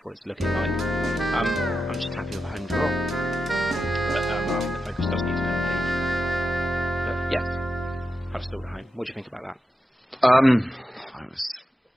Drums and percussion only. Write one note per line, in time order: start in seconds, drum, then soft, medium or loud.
0.41 ride medium
0.79 hi-hat pedal soft
0.79 ride medium
1.03 snare soft
1.03 ride soft
1.17 ride medium
1.56 ride medium
1.94 ride medium
2.32 hi-hat pedal medium
2.32 ride medium
2.56 ride soft
2.70 ride soft
3.08 hi-hat pedal medium
3.08 ride medium
3.33 ride soft
3.46 ride medium
3.71 snare medium
3.71 ride medium
4.09 snare soft
4.23 ride soft
4.47 snare soft
4.60 hi-hat pedal medium
4.60 ride medium
4.85 ride soft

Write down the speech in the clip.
what it's looking like. Um, I'm just happy with a home draw, but um, I think the focus does need to be on the league. But yes, Huddersfield at home. What do you think about that? Um, I was